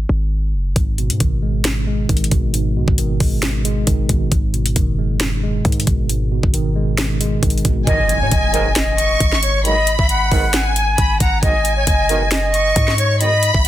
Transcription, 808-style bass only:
0.09 G#1
0.54 F#1
0.76 G#1
1.10 G#2
1.20 G#1
2.09 G#1
2.32 G#1
2.76 B1
2.88 G#1
3.20 G#1
3.87 G#1
4.09 G#1
4.32 G#1
4.76 F#1
5.65 G#2
5.87 G#1
6.43 G#1
7.43 G#1
7.65 G#1
7.87 G#1
8.21 G#2
8.32 G#1
9.20 G#1
9.99 G#1
10.32 G#1
10.98 G#1
11.20 G#1
11.43 G#1
11.87 F#1
12.76 G#2
13.54 G#1

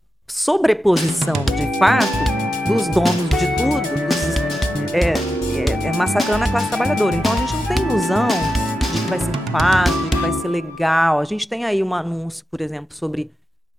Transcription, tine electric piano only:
1.47 C#4 E4 G4 B4
3.31 C#3 E4 F#4 A4
5.15 C4 F4 F#4 A#4
5.65 A#3 D4 E4 G#4
5.74 A3
7.75 B3 C#4 E4 G4
9.86 A3 C#4 E4 F#4
10.12 A3 C#4 E4 F#4

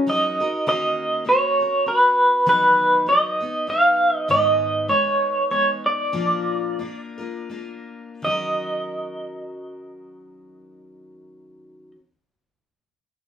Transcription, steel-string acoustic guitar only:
0.07 F#3 D#4 F#4 A#4
0.40 D#4 F#4 A#4
0.66 D#3 A#3 C#4 F#4 A#4
1.25 A#3 C#4 F#4 A#4
1.59 C#4 F#4 A#4
1.86 C#4 F#4
2.46 D#3 F#3 B3 D#4 B4
3.06 F#3 B3 D#4 B4
3.40 B3 D#4 B4
3.67 F#3 B3 D#4 B4
4.28 G#2 D#3 G#3 B3 D#4 B4
4.88 G#3 B3 D#4 B4
5.51 G#3 B3 D#4 B4
6.12 A#2 F3 A#3 D4 F4 A#4
6.79 A#3 D4 F4 A#4
7.18 A#3 D4 F4 A#4
7.50 A#3 D4 F4 A#4
8.22 D#3 F#3
8.26 C#4 F#4 A#4

